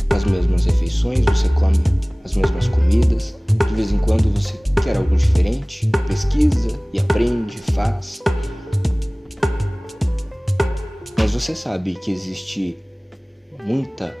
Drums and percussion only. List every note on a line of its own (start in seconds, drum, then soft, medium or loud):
0.11 kick loud
0.11 cross-stick loud
0.11 open hi-hat medium
0.11 shaker medium
0.28 mid tom medium
0.28 open hi-hat soft
0.28 shaker soft
0.58 shaker medium
0.69 kick loud
0.69 open hi-hat medium
0.69 shaker medium
0.87 open hi-hat soft
0.87 shaker soft
1.15 mid tom medium
1.15 open hi-hat soft
1.15 shaker medium
1.27 kick loud
1.27 cross-stick loud
1.27 open hi-hat medium
1.27 shaker medium
1.44 open hi-hat soft
1.44 shaker soft
1.74 open hi-hat soft
1.74 shaker medium
1.85 kick loud
1.85 open hi-hat medium
1.85 shaker medium
2.03 open hi-hat soft
2.03 shaker soft
2.32 open hi-hat soft
2.32 shaker medium
2.44 kick loud
2.44 cross-stick loud
2.44 open hi-hat medium
2.44 shaker medium
2.61 mid tom medium
2.61 open hi-hat soft
2.61 shaker soft
2.91 shaker medium
3.02 kick loud
3.02 open hi-hat medium
3.02 shaker medium
3.20 open hi-hat soft
3.20 shaker soft
3.48 mid tom medium
3.48 open hi-hat soft
3.48 shaker medium
3.61 kick loud
3.61 cross-stick loud
3.61 open hi-hat medium
3.61 shaker medium
3.78 open hi-hat soft
3.78 shaker soft
4.08 shaker medium
4.19 kick loud
4.19 open hi-hat medium
4.19 shaker medium
4.36 mid tom medium
4.36 open hi-hat soft
4.36 shaker soft
4.65 open hi-hat soft
4.65 shaker medium
4.77 kick loud
4.77 cross-stick loud
4.77 open hi-hat medium
4.77 shaker medium
4.94 open hi-hat soft
4.94 shaker soft
5.23 mid tom medium
5.23 shaker medium
5.35 kick loud
5.35 open hi-hat medium
5.35 shaker medium
5.52 open hi-hat soft
5.52 shaker soft
5.82 open hi-hat soft
5.82 shaker medium
5.94 kick loud
5.94 cross-stick loud
5.94 open hi-hat medium
5.94 shaker medium
6.11 mid tom medium
6.11 open hi-hat soft
6.11 shaker soft
6.41 shaker medium
6.52 kick loud
6.52 open hi-hat medium
6.52 shaker soft
6.69 open hi-hat soft
6.69 shaker soft
6.98 mid tom medium
6.98 open hi-hat soft
6.98 shaker medium
7.10 kick loud
7.10 cross-stick loud
7.10 open hi-hat medium
7.10 shaker medium
7.27 open hi-hat soft
7.27 shaker soft
7.57 shaker medium
7.68 kick loud
7.68 open hi-hat medium
7.68 shaker medium
7.85 mid tom medium
7.85 open hi-hat soft
7.85 shaker soft
8.14 open hi-hat soft
8.14 shaker medium
8.26 kick loud
8.26 cross-stick loud
8.26 open hi-hat medium
8.26 shaker medium
8.43 open hi-hat soft
8.43 shaker soft
8.73 mid tom medium
8.73 shaker medium
8.85 kick loud
8.85 open hi-hat medium
8.85 shaker soft
9.02 open hi-hat soft
9.02 shaker soft
9.31 open hi-hat soft
9.31 shaker medium
9.43 kick loud
9.43 cross-stick loud
9.43 open hi-hat medium
9.43 shaker medium
9.60 mid tom medium
9.60 open hi-hat soft
9.60 shaker soft
9.89 open hi-hat soft
9.89 shaker medium
10.01 kick loud
10.01 open hi-hat medium
10.01 shaker medium
10.18 open hi-hat soft
10.18 shaker soft
10.47 mid tom medium
10.47 open hi-hat soft
10.47 shaker medium
10.60 kick loud
10.60 cross-stick loud
10.60 open hi-hat medium
10.60 shaker medium
10.77 open hi-hat soft
10.77 shaker soft
11.06 open hi-hat soft
11.06 shaker medium
11.18 kick loud
11.18 snare loud
11.18 clap medium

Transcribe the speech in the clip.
as mesmas refeições, você come as mesmas comidas, de vez em quando você quer algo diferente e pesquisa e aprende, faz. Mas você sabe que existe muita